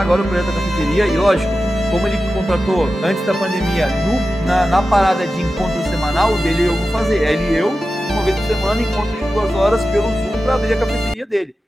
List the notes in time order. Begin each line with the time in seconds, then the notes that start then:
Already playing: A1 D3 G3 A3 C4 E4 B4
0.24 A1 G3 C5
0.80 A3
1.08 C4 D5
1.36 A1 A3 E5
1.64 G3
1.92 G3
2.48 B1 A3 C5
2.76 A1 C4 C5
3.04 A3
3.33 G3 A5
3.60 A1 G3 G5
3.89 E5
4.17 A3
4.45 C4 E5
4.73 A3 C5
5.01 G3
5.43 B1
5.57 E1 A3 E5
5.85 A1 D4 F5
6.13 F4
6.20 F4
6.41 D4
6.69 A3
6.97 A3 D5
7.26 D5
7.39 E1
7.53 D4
7.81 F4 A5
8.09 A1 D4 G5
8.37 A3 F5
8.66 A3
8.93 C5
9.21 A1 D4 D5
9.49 F4 E5
9.78 D4
10.06 A3
10.33 A1 A3 D5
10.89 D4 F5